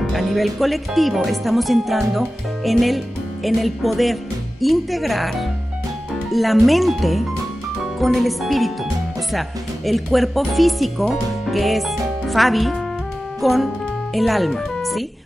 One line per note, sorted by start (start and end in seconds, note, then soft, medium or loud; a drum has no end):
0.00 0.45 G#2 medium
0.00 0.45 G3 medium
0.00 0.46 A#3 medium
0.00 0.46 C4 medium
0.00 0.46 F4 loud
0.09 0.46 G#1 medium
0.09 0.70 D#4 medium
0.09 0.70 C5 medium
0.09 0.70 D#5 medium
0.09 kick medium
0.09 crash medium
0.13 0.71 A#4 medium
0.47 0.84 C2 medium
0.47 kick soft
0.47 snare medium
0.47 hi-hat pedal medium
0.47 ride medium
0.72 ride medium
0.85 1.23 G2 medium
0.85 1.11 G#4 medium
0.85 1.12 C5 medium
0.85 1.12 D#5 medium
0.85 1.12 G#5 loud
0.85 kick soft
0.85 ride medium
1.10 1.60 G3 medium
1.10 1.60 A#3 medium
1.10 1.60 C4 medium
1.10 1.61 D#4 medium
1.10 1.61 G4 medium
1.10 1.61 C5 medium
1.10 1.61 D#5 medium
1.10 ride soft
1.15 1.61 G5 loud
1.23 1.47 G#2 loud
1.23 kick soft
1.23 snare medium
1.23 hi-hat pedal medium
1.23 ride medium
1.49 muted upright bass stroke soft
1.49 ride soft
1.62 2.00 C3 medium
1.62 1.88 G#5 loud
1.62 kick soft
1.62 ride medium
1.67 1.89 G#4 medium
1.85 1.87 F#5 medium
1.89 2.37 G4 medium
1.89 2.37 D5 medium
1.89 2.37 D#5 medium
1.89 2.37 G5 loud
2.00 2.24 A#2 medium
2.00 kick soft
2.00 snare medium
2.00 hi-hat pedal soft
2.00 ride medium
2.25 muted upright bass stroke soft
2.25 ride soft
2.39 2.76 A2 medium
2.39 kick soft
2.39 ride medium
2.44 2.64 D#4 medium
2.44 3.01 A4 medium
2.44 3.01 C5 medium
2.44 3.01 D#5 medium
2.64 3.13 G3 medium
2.64 3.13 A3 medium
2.64 3.14 C4 medium
2.64 3.14 D#4 medium
2.77 3.15 G2 loud
2.77 kick soft
2.77 snare medium
2.77 hi-hat pedal medium
2.77 ride medium
3.02 ride soft
3.15 3.53 F2 medium
3.15 3.74 G#3 medium
3.15 3.74 C4 medium
3.15 3.75 C#4 medium
3.15 3.75 F4 medium
3.15 kick soft
3.15 ride medium
3.54 3.92 C#2 medium
3.54 kick soft
3.54 snare medium
3.54 hi-hat pedal medium
3.54 ride medium
3.79 4.28 G#3 medium
3.79 4.28 C4 medium
3.79 4.29 C#4 medium
3.79 4.29 F4 medium
3.92 4.16 C2 medium
3.92 kick soft
3.92 ride medium
4.17 muted upright bass stroke soft
4.30 4.54 A#1 medium
4.30 kick soft
4.30 snare medium
4.30 hi-hat pedal medium
4.30 ride medium
4.55 muted upright bass stroke soft
4.69 5.06 G#1 medium
4.69 kick soft
4.69 ride medium
4.96 5.08 A#4 medium
5.07 5.45 B1 loud
5.07 kick soft
5.07 snare medium
5.07 hi-hat pedal medium
5.07 ride medium
5.11 5.34 D#5 medium
5.31 5.44 G#3 medium
5.31 5.44 B3 medium
5.31 5.44 D4 medium
5.31 5.45 F4 medium
5.31 5.46 F#5 loud
5.31 ride medium
5.45 5.83 C#2 medium
5.45 5.72 F5 medium
5.45 kick soft
5.72 5.84 F#5 medium
5.83 6.21 D2 loud
5.83 6.10 G#5 medium
5.83 kick soft
5.83 snare medium
5.83 hi-hat pedal medium
5.83 ride medium
6.08 6.21 G#3 medium
6.08 6.21 A#3 medium
6.08 6.21 C#4 medium
6.08 6.22 F4 medium
6.08 6.23 A5 medium
6.08 ride soft
6.21 6.59 F#2 medium
6.21 kick soft
6.21 ride medium
6.25 6.48 A#5 loud
6.48 6.61 C#5 medium
6.59 6.98 F2 medium
6.59 6.86 F5 medium
6.59 kick soft
6.59 snare medium
6.59 hi-hat pedal medium
6.59 ride medium
6.85 7.00 G#5 loud
6.85 snare medium
6.85 ride medium
6.98 7.36 D#2 medium
6.98 7.57 G#3 medium
6.98 7.57 A#3 medium
6.98 7.57 C#4 medium
6.98 7.58 F4 medium
6.98 kick soft
6.98 ride medium
7.03 7.25 A#5 medium
7.27 7.38 C6 loud
7.36 7.74 C#2 loud
7.36 7.63 C#6 medium
7.36 kick soft
7.36 snare medium
7.36 hi-hat pedal medium
7.36 ride medium
7.61 7.76 D6 loud
7.61 snare soft
7.61 ride soft
7.74 8.13 D#2 medium
7.74 7.98 G3 medium
7.74 7.99 B3 medium
7.74 7.99 D4 medium
7.74 7.99 F#4 medium
7.74 kick soft
7.74 ride medium
7.80 8.02 C#6 medium
8.00 8.34 F#3 medium
8.00 8.34 A#3 medium
8.00 8.34 C#4 medium
8.00 8.34 F4 medium
8.00 8.15 C6 loud
8.00 kick medium
8.13 8.51 F2 medium
8.13 kick soft
8.13 snare medium
8.13 hi-hat pedal medium
8.13 ride medium
8.18 8.40 A#5 medium
8.38 8.88 F#3 medium
8.38 8.88 A3 medium
8.38 8.88 C4 medium
8.38 8.89 F#4 medium
8.38 8.53 G#5 loud
8.52 8.89 F#2 medium
8.52 kick soft
8.52 ride medium
8.57 8.79 A5 loud
8.79 8.91 G#5 loud
8.90 9.14 E2 loud
8.90 kick soft
8.90 snare medium
8.90 hi-hat pedal medium
8.90 ride medium
8.95 9.17 F#5 medium
9.15 9.30 E5 medium
9.15 muted upright bass stroke soft
9.15 snare medium
9.15 ride soft
9.29 9.66 C#2 medium
9.29 kick soft
9.29 ride medium
9.34 10.04 F5 medium
9.55 snare medium
9.67 10.04 D#2 loud
9.67 kick soft
9.67 snare medium
9.67 hi-hat pedal medium
9.67 ride medium
9.93 ride medium
10.06 10.43 C#2 loud
10.06 kick soft
10.06 ride medium
10.44 10.81 C2 loud
10.44 10.66 G#3 medium
10.44 10.67 C4 medium
10.44 10.67 D#4 medium
10.44 10.67 F4 medium
10.44 kick soft
10.44 snare medium
10.44 hi-hat pedal medium
10.44 ride medium
10.48 11.06 G#4 medium
10.48 11.06 C#5 medium
10.48 11.05 F5 medium
10.48 11.06 G#5 medium
10.69 ride medium
10.82 11.20 A#1 medium
10.82 kick soft
10.82 ride medium
11.07 11.57 A#4 medium
11.07 11.57 C#5 medium
11.07 11.57 F5 medium
11.07 11.57 A#5 loud
11.07 ride medium
11.20 11.58 G#1 loud
11.20 kick soft
11.20 snare medium
11.20 hi-hat pedal medium
11.20 ride medium
11.46 11.58 G3 medium
11.46 11.58 C4 medium
11.46 11.58 C#4 medium
11.46 11.58 F4 loud
11.59 11.96 D#2 medium
11.59 11.85 G4 medium
11.59 11.85 C#5 medium
11.59 11.85 D#5 medium
11.59 11.85 G5 medium
11.59 kick soft
11.59 ride medium
11.85 11.98 G#4 medium
11.85 11.97 G#5 loud
11.97 12.34 C2 loud
11.97 12.22 G4 medium
11.97 12.28 C#5 medium
11.97 12.28 D#5 medium
11.97 12.28 G5 medium
11.97 kick soft
11.97 snare medium
11.97 hi-hat pedal medium
11.97 ride medium
12.22 12.34 F2 medium
12.22 12.34 G#3 medium
12.22 12.35 C4 medium
12.22 12.35 D#4 medium
12.22 12.35 G4 medium
12.22 ride medium
12.35 12.49 F2 medium
12.35 12.61 F4 medium
12.35 kick soft
12.35 ride medium
12.49 12.61 D#2 soft
12.60 12.73 C2 medium
12.60 kick medium
12.60 ride medium
12.64 13.03 F4 medium
12.73 13.11 G#2 medium
12.73 hi-hat pedal soft
12.98 13.41 G4 medium
12.98 kick medium
12.98 ride soft
13.12 13.49 C3 medium
13.12 kick soft
13.12 ride medium
13.37 13.77 G#4 medium
13.37 snare soft
13.49 13.88 G2 medium
13.49 13.73 G#3 medium
13.49 13.73 C4 medium
13.49 13.73 D#4 medium
13.49 13.73 G4 medium
13.49 kick soft
13.49 hi-hat pedal medium
13.49 ride medium
13.74 14.13 G#4 medium
13.74 ride soft
13.88 14.26 A#2 medium
13.88 kick soft
13.88 ride medium
14.13 ride soft
14.18 14.31 B4 medium
14.27 14.64 G#2 medium
14.27 14.53 A#4 loud
14.27 kick soft
14.27 hi-hat pedal soft
14.27 ride medium
14.52 14.66 D5 medium
14.52 ride soft
14.65 14.98 F2 medium
14.65 14.98 B4 loud
14.65 kick soft
14.65 ride medium
14.90 14.98 G#3 medium
14.90 14.98 B3 medium
14.90 14.98 D4 medium
14.90 14.98 F4 medium
14.90 ride soft